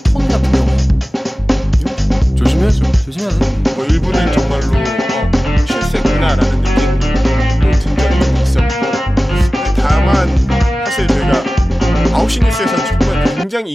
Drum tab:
HH |x-x-x-x-x-x-x-x-|x-x-x-x-x-xxx-x-|x-x-x-x-x-x-x-x-|x-x-xx-xx-x-x-x-|
SD |-ooooo---oo-o--o|-o--oo-o----o-oo|-ooooo---oo-o--o|-oo--o--o--ooo--|
BD |o------o------o-|--o---o-o-------|o------o------o-|---------------o|

HH |x-x-x-x-x-x-x-x-|x-x-x-x-x-xxx-x-|x-x-x-x-x-x-x-x-|
SD |-ooooo---oo-o--o|-o--oo-o----o-oo|-ooooo---oo-o-oo|
BD |o------o------o-|--o---o-o-------|o------o--------|